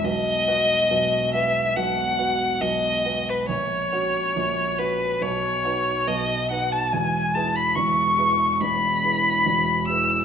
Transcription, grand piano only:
\new Staff \with { instrumentName = "Grand piano" } { \time 4/4 \key e \major \tempo 4 = 70 <b,, b,>8 <b fis' b'>8 <b,, b,>8 <b fis' b'>8 <b,, b,>8 <b fis' b'>8 <b,, b,>8 <b fis' b'>8 | <ais,, ais,>8 <cis' fis'>8 <ais,, ais,>8 <cis' fis'>8 <b,, b,>8 <dis' fis' b'>8 <b,, b,>8 <dis' fis' b'>8 | <e,, e,>8 <e' gis' b'>8 <e,, e,>8 <e' gis' b'>8 <e,, e,>8 <e' gis' b'>8 <e,, e,>8 <e' gis' b'>8 | }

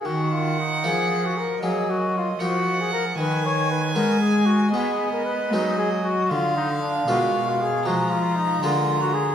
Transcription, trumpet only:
\new Staff \with { instrumentName = "Trumpet" } { \time 12/8 \key ees \minor \tempo 4. = 77 ges'8 f'8 ees'8 aes'8. ges'16 bes'8 aes'8 ges'8 f'8 ges'8. aes'16 bes'8 | ces''8 des''8 ces''8 bes'8 aes'8 ges'8 aes'8. bes'16 ces''8 ees'8 aes'8 ges'8 | f'8 ees'8 d'8 ges'8. f'16 aes'8 ges'8 f'8 ees'8 f'8. ges'16 aes'8 | }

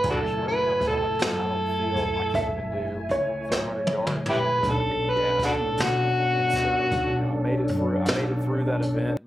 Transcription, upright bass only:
\new Staff \with { instrumentName = "Upright bass" } { \clef bass \time 12/8 \key fis \minor \tempo 4. = 52 fis,,4. fis,4. fis,,4 cis,8 fis,,4. | b,,4. b,4. b,,4 fis,8 b,,4. | }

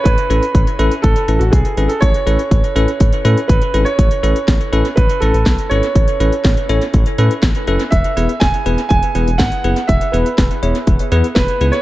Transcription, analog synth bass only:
\new Staff \with { instrumentName = "Analog synth bass" } { \clef bass \time 4/4 \key a \major \tempo 4 = 122 a,,16 r16 a,,16 r16 a,,16 r16 a,,16 r16 a,,16 r16 a,,16 a,,16 b,,16 r16 gis,,16 r16 | a,,16 r16 a,,16 r16 a,,16 r16 a,,16 r16 a,,16 r16 a,16 r16 a,,16 r16 gis,,16 r16 | a,,16 r16 a,,16 r16 a,,16 r16 a,,16 r16 a,,16 r16 a,,16 a,,16 b,,16 r16 gis,,16 r16 | a,,16 r16 a,,16 r16 a,,16 r16 a,,16 r16 a,,16 r16 a,16 r16 a,,16 r16 fis,,16 r16 |
e,,16 r16 e,,16 r16 e,,16 r16 e,,16 r16 e,,16 r16 e,,16 e,,16 gis,,16 r16 fis,,16 r16 | e,,16 r16 e,,16 r16 e,,16 r16 e,,16 r16 e,,16 r16 e,16 r16 e,,16 r16 cis,16 r16 | }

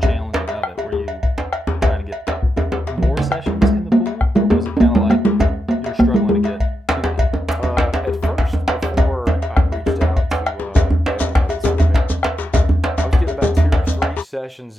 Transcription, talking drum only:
\new Staff \with { instrumentName = "Talking drum" } { \clef bass \time 12/8 \key aes \mixolydian \tempo 4. = 134 r1. | r2. r8. r32 f32 ees8 des4 aes8 | aes4 bes4. aes8 bes8.~ bes32 des'32 bes8 aes8 bes8 aes8~ | aes4 bes4 bes8 aes8 aes2~ aes8 r8 |
r1. | r1. | r1. | r1. | }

